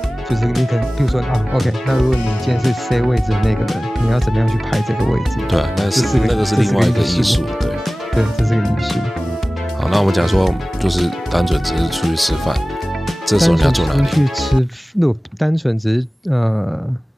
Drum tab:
CC |----------------|x---------------|----------------|----------------|
HH |x-x-x-o-x-x-x-o-|--x-x-x-x-x-x-o-|x-x-x-x-x-x-x-o-|x-x-x-x-x-x-x-o-|
CP |----x-------x---|----x-------x---|----x-------x---|----x-------x---|
SD |----o-------o---|----o-------o---|----o-------o---|----o-------o---|
BD |o-------o------o|o-------o-o---o-|o-------o------o|o-------o-o---o-|

CC |----------------|----------------|----------------|
HH |x-x-x-o-x-x-x-o-|x-x-x-x-x-x-x-o-|x-x-x-x-x-x-x-o-|
CP |----x-------x---|----x-------x---|----x-------x---|
SD |----o-------o---|----o-------o---|----o-------o---|
BD |o-------o------o|o-------o-o---o-|o-------o------o|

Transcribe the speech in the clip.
就是你可能比如说啊，OK，那如果你今天是塞位置的那个人，你要怎么样去排这个位置？对，那个是，是那个是另外一个艺术，对，对，这是个艺术。好，那我们讲说，就是单纯只是出去吃饭，这时候你要坐哪里？去吃，如果单纯只是呃，